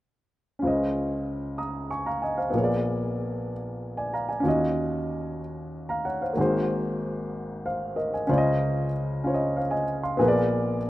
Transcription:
0.59 2.50 C#3 soft
0.59 2.49 C#4 soft
0.59 2.50 F4 soft
0.63 2.51 C#2 soft
0.63 1.58 C5 soft
0.63 1.59 D#5 medium
1.58 1.89 A#5 soft
1.58 1.88 D#6 soft
1.90 2.05 G#5 soft
1.90 2.06 C#6 soft
2.06 2.22 F5 soft
2.06 2.21 A#5 soft
2.22 2.38 D#5 soft
2.22 2.37 G#5 soft
2.37 2.68 C5 soft
2.37 2.68 F5 soft
2.50 4.41 A#1 soft
2.50 4.41 A#2 soft
2.50 4.40 B3 medium
2.50 4.41 G#4 soft
2.54 4.42 A#4 soft
2.54 2.62 C#5 soft
2.64 3.53 D5 medium
3.97 4.13 D5 soft
3.97 4.13 G#5 soft
4.14 4.29 F5 soft
4.14 4.29 A#5 soft
4.29 4.60 D5 soft
4.29 4.59 G#5 soft
4.40 6.32 D#2 medium
4.40 6.30 C#4 medium
4.40 6.32 F4 soft
4.44 6.32 D#3 medium
4.44 6.33 F#4 soft
4.44 5.41 D#5 medium
5.89 6.05 F5 soft
5.89 6.04 A#5 soft
6.05 6.20 C#5 soft
6.05 6.20 F#5 soft
6.22 6.39 C5 soft
6.22 6.52 F5 soft
6.33 8.24 G#1 medium
6.33 8.24 G#2 medium
6.33 8.23 A#3 medium
6.33 8.24 F#4 soft
6.38 8.25 G#4 soft
6.38 7.64 C5 medium
7.66 7.96 C5 soft
7.66 7.96 F5 soft
7.96 8.12 A#4 soft
7.96 8.12 D#5 soft
8.14 8.36 D#5 soft
8.14 8.44 G#5 soft
8.27 10.16 C#2 soft
8.27 10.16 C#3 medium
8.27 8.86 C#4 medium
8.27 8.87 F4 medium
8.27 8.87 C5 medium
8.31 8.36 D5 medium
8.38 8.91 D#5 medium
9.24 9.82 C#4 medium
9.24 9.83 F4 soft
9.24 9.56 C5 soft
9.24 9.32 C#5 soft
9.34 9.61 D#5 medium
9.56 9.72 C5 soft
9.56 9.71 F5 soft
9.71 10.02 D#5 soft
9.71 10.02 G#5 medium
10.03 10.34 F5 soft
10.03 10.34 C6 soft
10.17 10.89 A#1 soft
10.17 10.89 A#2 medium
10.17 10.77 B3 medium
10.17 10.77 G#4 medium
10.17 10.78 A#4 medium
10.21 10.27 B4 medium
10.28 10.82 D5 medium

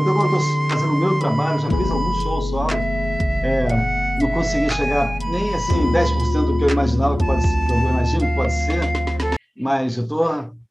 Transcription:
0.00 1.66 D3 loud
0.00 1.65 F3 medium
0.00 1.66 C4 medium
0.00 1.67 E4 medium
0.00 1.67 G4 medium
0.00 1.23 C6 loud
0.00 downlifter medium
0.21 closed hi-hat soft
0.71 clap loud
1.21 1.70 B5 loud
1.21 closed hi-hat medium
1.68 3.16 F#1 loud
1.68 5.65 E3 medium
1.68 5.66 A3 medium
1.68 5.67 B3 medium
1.68 2.39 B5 loud
1.68 kick loud
1.68 closed hi-hat medium
1.73 5.68 G#4 medium
2.20 closed hi-hat medium
2.70 3.72 E5 medium
2.70 clap loud
2.70 closed hi-hat medium
3.20 5.66 F#1 loud
3.20 kick medium
3.20 closed hi-hat medium
3.69 4.22 F#5 loud
3.69 closed hi-hat medium
4.20 4.72 E5 medium
4.20 closed hi-hat soft
4.70 5.20 G#5 loud
4.70 clap loud
5.20 6.89 B5 loud
5.20 closed hi-hat medium
5.68 7.16 D2 loud
5.68 9.37 F3 medium
5.68 9.37 G3 medium
5.68 9.37 C4 medium
5.68 kick loud
5.68 closed hi-hat medium
5.73 9.37 F4 medium
6.20 closed hi-hat medium
6.69 clap loud
6.69 closed hi-hat medium
7.20 7.44 D2 loud
7.20 8.16 A5 loud
7.20 kick loud
7.20 closed hi-hat medium
7.44 9.37 D2 medium
7.44 kick medium
7.69 closed hi-hat medium
8.20 9.17 F5 medium
8.20 closed hi-hat medium
8.45 cross-stick medium
8.70 snare medium
8.82 snare medium
8.95 snare medium
9.07 snare medium
9.20 9.37 A4 loud
9.20 snare medium
9.20 closed hi-hat medium
9.32 snare medium

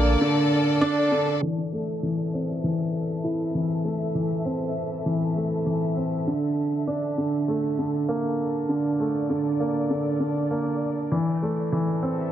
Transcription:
0.00 0.16 A#1 medium
0.00 0.21 D3 medium
0.00 1.44 A3 medium
0.00 1.44 A#3 loud
0.00 11.12 A4 medium
0.00 3.16 D5 medium
0.21 0.50 D3 medium
0.81 1.10 D4 loud
1.12 1.41 D3 medium
1.42 1.60 E3 medium
1.70 2.01 A3 medium
1.70 8.21 E5 medium
2.03 2.32 E3 medium
2.34 2.62 C4 medium
2.64 2.92 E3 medium
3.24 3.53 E4 medium
3.55 3.83 E3 medium
3.84 4.13 A3 medium
4.15 4.44 E3 medium
4.45 4.74 C4 medium
5.06 5.23 E3 medium
5.36 5.65 A3 medium
5.66 5.95 E3 medium
5.97 6.26 C4 medium
6.27 6.56 D3 medium
6.87 7.16 D4 medium
7.18 7.47 D3 medium
7.48 7.77 A3 medium
7.79 8.07 D3 medium
8.08 8.38 A#3 medium
8.46 12.32 D5 medium
8.69 8.87 D3 medium
9.00 9.29 A3 medium
9.30 9.59 D3 medium
9.60 9.89 A#3 medium
9.90 10.19 D3 medium
10.20 10.49 D3 medium
10.51 10.80 A#3 medium
11.11 11.29 E3 medium
11.42 11.71 A3 medium
11.72 12.01 E3 medium
11.96 12.32 A4 medium
12.03 12.32 C4 medium
12.20 12.32 E5 medium

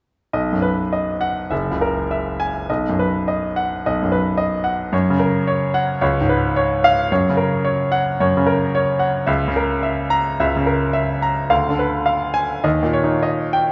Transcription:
0.33 1.48 B1 soft
0.33 0.81 D#5 soft
0.53 0.84 F#2 soft
0.62 1.10 B4 soft
0.93 1.40 D#5 soft
1.21 1.51 F#5 soft
1.50 2.64 F#1 soft
1.50 1.98 E5 soft
1.71 2.02 C#2 soft
1.81 2.27 A#4 soft
2.11 2.57 E5 soft
2.40 2.68 G#5 medium
2.69 3.82 B1 soft
2.69 3.16 D#5 soft
2.89 3.20 F#2 soft
2.99 3.46 B4 soft
3.28 3.74 D#5 soft
3.56 4.01 F#5 soft
3.86 4.90 B1 soft
3.86 4.28 D#5 soft
4.02 4.31 F#2 soft
4.12 4.54 B4 soft
4.37 4.81 D#5 soft
4.64 4.92 F#5 soft
4.92 5.98 F#2 medium
4.92 5.36 C#5 soft
5.10 5.39 C#3 soft
5.19 5.63 A#4 soft
5.47 5.90 C#5 soft
5.74 6.01 F#5 medium
6.01 7.07 C#2 medium
6.01 6.45 C#5 soft
6.21 6.49 G#2 soft
6.29 6.73 B4 soft
6.56 7.00 C#5 soft
6.84 7.11 F5 medium
7.12 8.16 F#2 soft
7.12 7.54 C#5 soft
7.30 7.57 C#3 soft
7.37 7.80 A#4 soft
7.64 8.08 C#5 soft
7.92 8.35 F#5 medium
8.20 9.25 F#2 soft
8.20 8.63 C#5 soft
8.37 8.66 C#3 soft
8.46 8.89 A#4 soft
8.75 9.17 C#5 soft
8.99 9.27 F#5 soft
9.27 10.35 C#2 medium
9.27 9.72 E5 soft
9.48 9.77 C#3 soft
9.56 10.00 A#4 soft
9.83 10.27 E5 soft
10.10 10.55 A#5 medium
10.40 11.48 C#2 soft
10.40 10.84 E5 soft
10.57 10.86 C#3 soft
10.66 11.11 A#4 soft
10.93 11.39 E5 soft
11.22 11.50 A#5 soft
11.50 12.61 D2 soft
11.50 11.95 F5 soft
11.69 11.99 D3 soft
11.79 12.24 B4 soft
12.06 12.52 F5 soft
12.34 12.64 G#5 medium
12.64 13.72 D#2 medium
12.64 13.12 D#5 soft
12.83 13.16 A#2 soft
12.93 13.42 C#5 soft
13.04 13.36 D#4 soft
13.23 13.71 D#5 soft
13.53 13.72 G5 medium

